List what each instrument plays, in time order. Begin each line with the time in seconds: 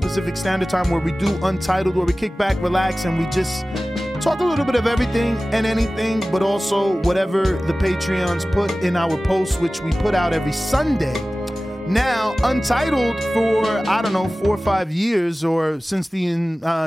0.01 fingered electric bass A1, tine electric piano A2 A3 C#4 F#4 C#5, saxophone section C#4 G#4, kick, closed hi-hat
0.42 saxophone section F#4, closed hi-hat
0.83 fingered electric bass C#2, saxophone section A4, kick, closed hi-hat
1.23 fingered electric bass D#2, tine electric piano D#3 F#3 C#4 D#4 A#4, saxophone section A#3 C#4 F4, cross-stick, closed hi-hat
1.30 tine electric piano G3
1.67 closed hi-hat
2.08 kick, closed hi-hat
2.48 fingered electric bass G#1, tine electric piano G#2 G#3 C4 D#4 A4, saxophone section D#4 F#4, kick, closed hi-hat
2.52 saxophone section C4
2.57 tine electric piano C5
2.91 closed hi-hat
3.32 fingered electric bass C2, closed hi-hat
3.71 tine electric piano G#3 C4 D#4 D#5, snare
3.76 saxophone section C5
3.96 snare
4.15 saxophone section G#4, high tom
4.56 saxophone section F#4, mid tom
4.77 floor tom
4.95 fingered electric bass C#2, tine electric piano C#3 G#3 C#4 D#4 C#5, tonewheel organ G#4 C#5 E5 C#6, saxophone section G#4, kick, crash
4.99 saxophone section C#4 E4
5.03 tine electric piano E4
5.39 saxophone section F#4, closed hi-hat
5.80 fingered electric bass D#2, saxophone section F#4, kick, closed hi-hat
6.18 tine electric piano G#3 C#4 D#4 C#5, cross-stick, closed hi-hat
6.22 saxophone section C#4 E4 G#4
6.27 tine electric piano E4
6.63 closed hi-hat
7.04 kick, closed hi-hat
7.42 fingered electric bass D#2, tine electric piano D#3 G3 C#4 D#4 A#4, tonewheel organ G4 D#5 A#5, saxophone section A#4, kick, closed hi-hat
7.47 saxophone section C#4 G4
7.86 closed hi-hat
8.27 fingered electric bass F2, closed hi-hat
8.66 tine electric piano G3 C#4 D#4 A#4, saxophone section A#4, cross-stick, closed hi-hat
9.10 saxophone section G4, closed hi-hat
9.51 saxophone section F4, kick, closed hi-hat
9.89 fingered electric bass G#1, tine electric piano G#2 G#3 C4 D#4 B4, saxophone section D#4 F#4, tonewheel organ G#4 C5 C6, kick, closed hi-hat
9.93 saxophone section C4
9.99 tine electric piano C5
10.33 closed hi-hat
10.74 fingered electric bass C2, saxophone section C4 D#4 G#4, kick, closed hi-hat
11.13 tine electric piano G#3 C4 D#4 C5, cross-stick, closed hi-hat
11.56 closed hi-hat
11.97 saxophone section C5, kick, closed hi-hat
12.37 fingered electric bass C#2, tine electric piano C#3 G#3 C#4 E4 C#5, saxophone section E4 G#4 C#5, tonewheel organ C#5 C#6, kick, closed hi-hat
12.79 closed hi-hat
13.21 fingered electric bass D#2, closed hi-hat
13.61 tine electric piano G#3 C#4 E4 D#5, tonewheel organ G#4, snare
13.84 snare
14.03 tonewheel organ F#4, snare
14.24 mid tom
14.45 tonewheel organ E4, floor tom
14.65 floor tom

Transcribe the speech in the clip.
Pacific Standard Time, where we do Untitled, where we kick back, relax, and we just talk a little bit of everything and anything, but also whatever the Patreons put in our posts, which we put out every Sunday. Now, Untitled for, I don't know, four or five years or since the in, uh,